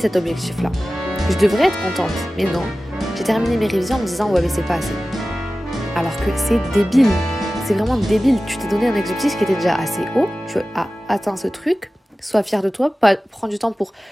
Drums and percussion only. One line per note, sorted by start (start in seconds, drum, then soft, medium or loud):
0.12 snare medium
0.27 hi-hat pedal medium
0.27 mid tom medium
0.43 mid tom medium
0.58 mid tom loud
0.73 kick medium
0.73 crash medium
1.19 snare medium
1.19 hi-hat pedal medium
1.19 ride medium
1.49 snare medium
1.49 ride medium
1.95 ride medium
2.09 snare medium
2.09 hi-hat pedal medium
2.09 ride medium
2.40 ride medium
2.54 ride medium
3.00 snare medium
3.00 hi-hat pedal medium
3.00 ride medium
3.46 ride medium
3.90 snare medium
3.90 hi-hat pedal medium
3.90 ride medium
4.21 ride medium
4.36 ride medium
4.67 ride medium
4.82 snare medium
4.82 hi-hat pedal medium
4.82 ride medium
5.12 snare medium
5.12 ride medium
5.73 snare medium
5.73 hi-hat pedal medium
5.73 ride medium
6.04 ride medium
6.18 ride medium
6.63 hi-hat pedal medium
6.63 high tom medium
6.94 mid tom medium
7.10 snare medium
7.41 snare loud
7.55 snare medium
7.55 hi-hat pedal medium
7.86 kick medium
7.86 crash medium
8.02 snare loud
8.02 open hi-hat medium